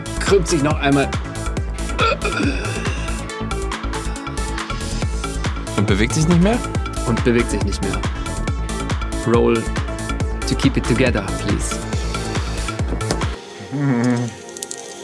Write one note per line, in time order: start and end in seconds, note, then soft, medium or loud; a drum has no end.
0.00 5.03 E3 medium
0.00 1.59 E4 medium
0.00 13.35 E4 medium
0.00 13.35 A4 medium
0.00 13.35 A5 medium
0.06 0.13 A1 loud
0.06 0.28 E4 medium
0.06 open hi-hat loud
0.17 0.24 A1 medium
0.17 0.26 A3 medium
0.17 closed hi-hat medium
0.27 0.34 C#4 medium
0.27 kick loud
0.27 clap loud
0.27 closed hi-hat medium
0.27 high woodblock soft
0.38 0.46 A1 medium
0.49 0.57 A1 loud
0.49 0.58 A3 medium
0.49 0.72 E4 medium
0.49 clap medium
0.49 open hi-hat medium
0.60 0.67 A1 medium
0.60 0.66 C#4 medium
0.60 closed hi-hat medium
0.71 kick loud
0.71 closed hi-hat medium
0.71 high woodblock soft
0.81 0.89 C#2 medium
0.81 0.91 A3 medium
0.92 1.00 C#2 loud
0.92 0.98 C#4 medium
0.92 1.09 G4 medium
0.92 open hi-hat loud
1.03 1.11 C#2 medium
1.03 closed hi-hat medium
1.14 1.23 A3 medium
1.14 kick loud
1.14 clap loud
1.14 closed hi-hat medium
1.14 high woodblock medium
1.24 1.32 A1 medium
1.24 1.31 C#4 medium
1.24 1.41 E4 medium
1.35 1.43 A1 loud
1.35 open hi-hat medium
1.46 1.54 A1 medium
1.46 1.55 A3 medium
1.46 closed hi-hat medium
1.46 high woodblock soft
1.57 1.63 C#4 medium
1.57 5.04 C#4 medium
1.57 1.68 G4 loud
1.57 kick loud
1.57 closed hi-hat medium
1.68 1.75 A1 medium
1.78 1.86 A1 loud
1.78 1.88 A3 medium
1.78 2.01 E4 medium
1.78 open hi-hat loud
1.89 1.97 A1 medium
1.89 1.95 C#4 medium
1.89 closed hi-hat medium
1.89 high woodblock soft
2.00 kick loud
2.00 clap loud
2.00 closed hi-hat medium
2.11 2.18 A1 medium
2.11 2.20 A3 medium
2.22 2.29 A1 loud
2.22 2.28 C#4 medium
2.22 2.44 E4 medium
2.22 open hi-hat medium
2.32 2.40 A2 medium
2.32 closed hi-hat medium
2.32 high woodblock medium
2.43 2.52 A3 medium
2.43 kick loud
2.43 closed hi-hat medium
2.54 2.62 A1 medium
2.54 2.60 C#4 medium
2.65 2.72 A2 loud
2.65 2.82 G4 medium
2.65 open hi-hat loud
2.65 high woodblock soft
2.76 2.83 A1 medium
2.76 2.85 A3 medium
2.76 closed hi-hat medium
2.86 2.93 C#4 medium
2.86 kick loud
2.86 clap loud
2.86 closed hi-hat medium
2.97 3.05 A1 medium
2.97 3.14 E4 medium
3.08 3.16 A1 loud
3.08 3.17 A3 medium
3.08 open hi-hat medium
3.08 high woodblock soft
3.19 3.26 A1 medium
3.19 3.25 C#4 medium
3.19 closed hi-hat medium
3.29 3.41 A4 loud
3.29 closed hi-hat medium
3.40 3.48 A1 medium
3.40 3.50 A3 medium
3.51 3.59 A1 loud
3.51 3.57 C#4 medium
3.51 3.74 G4 medium
3.51 open hi-hat loud
3.51 high woodblock medium
3.62 3.70 A1 medium
3.62 closed hi-hat medium
3.73 3.82 A3 medium
3.73 clap loud
3.73 closed hi-hat medium
3.83 3.91 A1 medium
3.83 3.90 C#4 medium
3.83 high woodblock soft
3.94 4.02 A1 loud
3.94 4.17 A4 medium
3.94 clap medium
3.94 open hi-hat loud
4.05 4.13 A1 loud
4.05 4.14 A3 medium
4.05 closed hi-hat medium
4.16 4.22 C#4 medium
4.16 closed hi-hat medium
4.16 reverse cymbal medium
4.27 4.34 C#2 medium
4.27 high woodblock soft
4.37 4.45 A1 loud
4.37 4.44 G3 medium
4.37 4.54 A4 medium
4.37 open hi-hat loud
4.48 4.56 A1 medium
4.48 4.54 A3 medium
4.48 closed hi-hat medium
4.59 4.63 A3 medium
4.59 clap loud
4.59 closed hi-hat medium
4.70 4.77 E1 medium
4.70 4.74 A3 medium
4.70 4.87 C#5 medium
4.70 high woodblock medium
4.81 4.88 E1 loud
4.81 4.87 A3 medium
4.81 open hi-hat medium
4.81 zap medium
4.91 4.99 E1 medium
4.91 4.98 A3 loud
4.91 closed hi-hat medium
5.02 13.35 A3 medium
5.02 11.95 A4 medium
5.02 5.14 A4 loud
5.02 kick loud
5.02 closed hi-hat medium
5.02 crash loud
5.02 high woodblock soft
5.13 5.21 A1 medium
5.13 5.22 A3 medium
5.24 5.31 A1 loud
5.24 5.30 C#4 medium
5.24 5.46 G4 loud
5.24 open hi-hat loud
5.24 high woodblock medium
5.35 5.42 A1 medium
5.35 closed hi-hat medium
5.45 5.55 A3 medium
5.45 kick loud
5.45 clap loud
5.45 closed hi-hat medium
5.56 5.64 A1 medium
5.56 5.62 C#4 medium
5.56 high woodblock soft
5.67 5.75 A1 loud
5.67 5.90 E4 medium
5.67 open hi-hat loud
5.78 5.85 A2 loud
5.78 5.87 A3 medium
5.78 closed hi-hat medium
5.78 high woodblock medium
5.88 5.95 C#4 medium
5.88 kick loud
5.88 closed hi-hat medium
5.99 6.07 A1 medium
6.10 6.18 A2 loud
6.10 6.19 A3 medium
6.10 6.27 A4 medium
6.10 open hi-hat loud
6.10 high woodblock soft
6.21 6.29 A1 loud
6.21 6.27 C#4 medium
6.21 closed hi-hat medium
6.32 6.51 A3 medium
6.32 kick loud
6.32 clap loud
6.32 closed hi-hat medium
6.32 high woodblock medium
6.42 6.50 A1 medium
6.42 6.52 A3 medium
6.42 6.59 E4 medium
6.53 6.61 A1 loud
6.53 6.59 C#4 medium
6.53 open hi-hat medium
6.64 6.72 A1 loud
6.64 closed hi-hat medium
6.64 high woodblock soft
6.75 6.84 A3 medium
6.75 6.86 G4 loud
6.75 kick loud
6.75 closed hi-hat medium
6.86 6.93 A1 medium
6.86 6.92 C#4 medium
6.86 high woodblock medium
6.96 7.04 A1 loud
6.96 7.19 E4 medium
6.96 open hi-hat loud
7.07 7.15 A1 medium
7.07 7.16 A3 medium
7.07 7.59 A3 medium
7.07 closed hi-hat medium
7.18 7.24 C#4 medium
7.18 kick loud
7.18 clap loud
7.18 closed hi-hat medium
7.18 high woodblock soft
7.29 7.36 A1 medium
7.40 7.47 A1 loud
7.40 7.49 A3 medium
7.40 7.62 E4 medium
7.40 clap medium
7.40 open hi-hat loud
7.40 high woodblock medium
7.50 7.58 A1 loud
7.50 7.57 C#4 medium
7.50 closed hi-hat medium
7.61 7.81 A3 medium
7.61 kick loud
7.61 closed hi-hat medium
7.72 7.80 C#2 medium
7.72 7.81 A3 medium
7.72 high woodblock soft
7.83 7.90 A1 loud
7.83 7.89 C#4 medium
7.83 8.00 G4 loud
7.83 open hi-hat loud
7.94 8.01 A1 medium
7.94 closed hi-hat medium
7.94 high woodblock medium
8.04 8.14 A3 medium
8.04 kick loud
8.04 clap loud
8.04 closed hi-hat medium
8.15 8.23 E1 medium
8.15 8.22 C#4 medium
8.15 8.21 C#4 medium
8.15 8.32 E4 loud
8.26 8.34 E1 loud
8.26 8.33 C#4 medium
8.26 open hi-hat loud
8.26 high woodblock soft
8.37 8.44 E1 medium
8.37 8.46 A3 medium
8.37 closed hi-hat medium
8.47 8.54 C#4 medium
8.47 8.59 A4 loud
8.47 kick loud
8.47 closed hi-hat medium
8.47 high woodblock medium
8.58 8.66 A1 medium
8.69 8.77 A1 loud
8.69 8.78 A3 medium
8.69 8.92 G4 loud
8.69 open hi-hat loud
8.80 8.88 A1 medium
8.80 8.86 C#4 medium
8.80 closed hi-hat medium
8.80 high woodblock soft
8.91 kick loud
8.91 clap loud
8.91 closed hi-hat medium
9.01 9.09 A1 medium
9.01 9.11 A3 medium
9.01 high woodblock medium
9.12 9.20 A1 loud
9.12 9.18 C#4 medium
9.12 9.35 E4 medium
9.12 open hi-hat loud
9.23 9.31 A2 medium
9.23 closed hi-hat medium
9.34 9.43 A3 medium
9.34 kick loud
9.34 closed hi-hat medium
9.34 high woodblock soft
9.45 9.52 A1 medium
9.45 9.51 C#4 medium
9.55 9.63 A2 loud
9.55 9.72 A4 loud
9.55 open hi-hat loud
9.55 high woodblock medium
9.66 9.74 A1 medium
9.66 9.75 A3 medium
9.66 closed hi-hat medium
9.77 9.96 A3 loud
9.77 9.83 C#4 medium
9.77 kick loud
9.77 clap loud
9.77 closed hi-hat medium
9.88 9.95 A1 medium
9.88 10.05 E4 medium
9.88 high woodblock soft
9.99 10.06 A1 loud
9.99 10.08 A3 medium
9.99 open hi-hat loud
10.09 10.17 A1 medium
10.09 10.16 C#4 medium
10.09 closed hi-hat medium
10.09 high woodblock medium
10.20 10.31 A4 loud
10.20 kick loud
10.20 closed hi-hat medium
10.31 10.39 A1 medium
10.31 10.40 A3 medium
10.42 10.49 A1 loud
10.42 10.48 C#4 medium
10.42 10.64 G4 medium
10.42 open hi-hat loud
10.42 high woodblock soft
10.53 10.60 A1 medium
10.53 10.95 A3 loud
10.53 closed hi-hat medium
10.63 10.73 A3 medium
10.63 kick loud
10.63 clap loud
10.63 closed hi-hat medium
10.63 high woodblock medium
10.74 10.82 A1 medium
10.74 10.80 C#4 medium
10.85 10.93 A1 loud
10.85 11.08 E4 medium
10.85 clap medium
10.85 open hi-hat loud
10.96 11.03 A1 loud
10.96 11.05 A3 medium
10.96 11.15 C#4 loud
10.96 closed hi-hat medium
10.96 high woodblock soft
11.06 11.13 C#4 medium
11.06 kick loud
11.06 closed hi-hat medium
11.17 11.25 A1 medium
11.17 high woodblock medium
11.28 11.36 A1 medium
11.28 11.34 C#4 medium
11.28 11.45 E4 loud
11.28 open hi-hat loud
11.39 11.47 A1 loud
11.39 11.45 A3 medium
11.39 closed hi-hat medium
11.50 11.56 A4 medium
11.50 kick loud
11.50 clap loud
11.50 closed hi-hat medium
11.50 high woodblock soft
11.60 11.68 A1 medium
11.60 11.77 D4 loud
11.60 11.67 E4 medium
11.71 11.79 A1 loud
11.71 12.04 A3 medium
11.71 11.75 A3 loud
11.71 open hi-hat loud
11.71 zap medium
11.71 high woodblock medium
11.82 11.90 A1 medium
11.82 closed hi-hat medium
11.93 12.04 A4 loud
11.93 13.35 C#5 medium
11.93 kick loud
11.93 closed hi-hat medium
11.93 high woodblock soft
12.04 12.11 A1 medium
12.04 12.13 A3 medium
12.14 12.22 A1 loud
12.14 12.24 A3 medium
12.14 12.37 G4 loud
12.14 open hi-hat loud
12.14 high woodblock medium
12.25 12.33 A1 medium
12.25 closed hi-hat medium
12.36 12.45 A3 medium
12.36 kick loud
12.36 clap loud
12.36 closed hi-hat medium
12.47 12.54 A1 medium
12.47 12.56 A3 medium
12.47 high woodblock soft
12.58 12.65 A1 loud
12.58 12.80 E4 medium
12.58 open hi-hat loud
12.68 12.76 A2 medium
12.68 12.78 A3 medium
12.68 closed hi-hat medium
12.68 high woodblock medium
12.79 12.88 A3 medium
12.79 kick loud
12.79 closed hi-hat medium
12.90 12.98 A1 medium
13.01 13.08 A2 loud
13.01 13.10 A3 medium
13.01 13.18 A4 medium
13.01 open hi-hat loud
13.01 high woodblock soft
13.12 13.19 A1 medium
13.12 13.21 A3 medium
13.12 closed hi-hat medium
13.22 13.35 A3 medium
13.22 kick loud
13.22 clap loud
13.22 closed hi-hat medium
13.22 high woodblock medium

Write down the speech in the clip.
krümmt sich noch einmal und bewegt sich nicht mehr? und bewegt sich nicht mehr. Roll to keep it together, please.